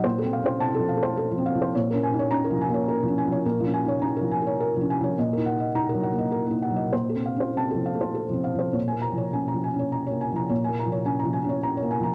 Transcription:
<<
  \new Staff \with { instrumentName = "Felt piano" } { \time 3/4 \key bes \minor \tempo 4 = 105 << { r4 a''8 r4. | r4 bes''8 r4. | r2. | r4 bes''8 r4. |
r4 a''8 r4. | r8 bes''8 r2 | r2. | } \\ { c''16 a'16 f''16 c''8 a'16 f''16 c''16 a'16 f16 f''16 c''16 | des''16 bes'16 aes''16 des''8 bes'16 aes''16 des''16 bes'16 f16 aes''16 des''16 | bes'16 f16 aes''16 des''16 bes''16 bes'16 aes''16 des''16 bes'16 f16 aes''16 des''16 | ees''16 bes'16 ges''16 ees''8 bes'16 ges''16 ees''16 bes'16 bes16 ges''16 ees''16 |
c''16 a'16 f''16 c''8 a'16 f''16 c''16 a'16 f16 f''16 c''16 | des''16 aes''8 des''16 aes''16 bes''16 aes''16 des''16 bes''16 des''16 aes''16 bes''16 | des''16 aes''16 bes''16 des''16 aes''16 bes''16 aes''16 des''16 bes''16 des''16 aes''16 bes''16 | } >> }
  \new Staff \with { instrumentName = "Felt piano" } { \time 3/4 \key bes \minor \tuplet 3/2 { bes,8 c'8 des'8 c'8 f8 a8~ a8 c'8 f8 } | \tuplet 3/2 { bes,8 des'8 ees'8 des'8 f8 bes8~ bes8 des'8 f8 } | \tuplet 3/2 { bes,8 des'8 ees'8 des'8 f8 bes8~ bes8 des'8 f8 } | \tuplet 3/2 { bes,8 ees'4 ees'8 ges8 bes8~ bes8 ees'8 ges8 } |
\tuplet 3/2 { bes,8 c'8 des'8 c'8 f8 a8~ a8 c'8 f8 } | \tuplet 3/2 { bes,8 bes8 f8 des'8 f8 des'8~ des'8 bes8 f8 } | \tuplet 3/2 { bes,8 bes8 f8 des'8 f8 des'8~ des'8 bes8 f8 } | }
>>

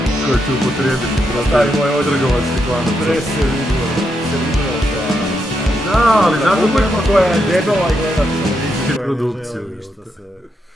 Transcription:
<<
  \new Staff \with { instrumentName = "Distorted electric guitar" } { \time 4/4 \key d \lydian \tempo 4 = 107 <d a d' fis'>8 <d a d' fis'>8 <d a d' fis'>16 <a d' fis'>8 <a d' fis'>8 <a d' fis'>16 <d a d' fis'>16 <a d' fis'>16 <d a d' fis'>16 <a d' fis'>8 <a d' fis'>16 | <e gis b e'>8 <e gis b e'>8 <e gis b e'>16 <gis b e'>8 <gis b e'>8 <gis b e'>16 <e gis b e'>16 <gis b e'>16 <e gis b e'>16 <gis b e'>8 <gis b e'>16 | <d a d' fis'>8 <d a d' fis'>8 <d a d' fis'>16 <a d' fis'>8 <a d' fis'>8 <a d' fis'>16 <d a d' fis'>16 <a d' fis'>16 <d a d' fis'>16 <a d' fis'>8 <a d' fis'>16 | <e gis b e'>8 <e gis b e'>8 <e gis b e'>16 <gis b e'>8 <gis b e'>8 <gis b e'>16 <e gis b e'>16 <gis b e'>16 <e gis b e'>16 <gis b e'>8 <gis b e'>16 | }
  \new Staff \with { instrumentName = "Overdriven electric guitar" } { \time 4/4 \key d \lydian <d a d' fis'>8 <d a d' fis'>8 <d a d' fis'>16 <a d' fis'>8 <a d' fis'>8 <a d' fis'>16 <d a d' fis'>8 <d a d' fis'>8 <d a d' fis'>16 <a d' fis'>16 | <e gis b e'>8 <e gis b e'>8 <e gis b e'>16 <gis b e'>8 <gis b e'>8 <gis b e'>16 <e gis b e'>8 <e gis b e'>8 <e gis b e'>16 <gis b e'>16 | <d a d' fis'>8 <d a d' fis'>8 <d a d' fis'>16 <a d' fis'>8 <a d' fis'>8 <a d' fis'>16 <d a d' fis'>8 <d a d' fis'>8 <d a d' fis'>16 <a d' fis'>16 | <e gis b e'>8 <e gis b e'>8 <e gis b e'>16 <gis b e'>8 <gis b e'>8 <gis b e'>16 <e gis b e'>8 <e gis b e'>8 <e gis b e'>16 <gis b e'>16 | }
  \new Staff \with { instrumentName = "Distorted electric guitar" } { \clef bass \time 4/4 \key d \lydian <d a d'>8 <d a d'>8 <d a d'>8 <d a d'>8 <d a d'>8 <d a d'>8 <d a d'>8 <d a d'>8 | <e, b, e>8 <e, b, e>8 <e, b, e>8 <e, b, e>8 <e, b, e>8 <e, b, e>8 <e, b, e>8 <e, b, e>8 | <d a d'>8 <d a d'>8 <d a d'>8 <d a d'>8 <d a d'>8 <d a d'>8 <d a d'>8 <d a d'>8 | <e, b, e>8 <e, b, e>8 <e, b, e>8 <e, b, e>8 <e, b, e>8 <e, b, e>8 <e, b, e>8 <e, b, e>8 | }
  \new Staff \with { instrumentName = "Picked electric bass" } { \clef bass \time 4/4 \key d \lydian d,8 r16 d,8 fis,16 r16 cis,8 r16 d,8 d8 fis,8 | e,8 r16 e,8 gis,16 r16 cis,8 r16 e,8 e8 e,8 | d,8 r16 d,8 fis,16 r16 cis,8 r16 d,8 d8 d,8 | e,8 r16 e,8 gis,16 r16 cis,8 r16 e,8 fis,,16 gis,,16 b,,16 cis,16 | }
  \new DrumStaff \with { instrumentName = "Drums" } \drummode { \time 4/4 <cymc bd>8 <hho bd>8 <hho sn>8 hho8 <hho bd>8 <hho bd>16 sn16 <hho sn>8 hho8 | <hho bd>8 <hho bd>8 <hho sn>16 sn16 hho8 <hho bd>8 <hho bd>16 sn16 <hho sn>8 hho8 | <hho bd>8 <hho bd>8 <hho sn>16 sn16 hho8 <hho bd>8 <hho bd>16 sn16 <hho sn>8 hho8 | <hho bd>8 <hho bd>8 <hho sn>16 sn16 hho8 <hho bd>8 <hho bd>16 sn16 <hho sn>8 hho8 | }
>>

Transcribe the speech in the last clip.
koji će upotrijebiti protiv moj, trgovačkih lanaca. Pre-cerebral cerebral za, za našu Da, ali za zato publiku treba koja je debela i gleda televiziju I koja ne produkciju, želi ništa se...